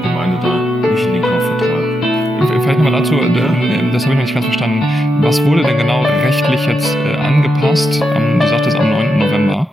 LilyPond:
<<
  \new Staff \with { instrumentName = "Grand piano" } { \time 6/8 \key b \dorian \tempo 4. = 50 r8 fis'8 a'8 b'8 a'8 e'8 | fis'2 r4 | r8 a'8 cis''8 d''8 cis''8 b'8 | r8 a'8 cis''8 d''8 cis''8 b'8 | }
  \new Staff \with { instrumentName = "Clean electric guitar" } { \time 6/8 \key b \dorian b,8 a8 d'8 a8 d'8 a8 | b,8 a8 d'8 a8 d'8 a8 | d8 a8 d'8 a8 d'8 a8 | d8 a8 d'8 a8 d'8 a8 | }
>>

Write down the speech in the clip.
Gemeinde da nicht in den Kaufvertrag Vielleicht nochmal dazu, ja. das habe ich noch nicht ganz verstanden. Was wurde denn genau rechtlich jetzt äh, angepasst? Am, du sagtest am 9. November.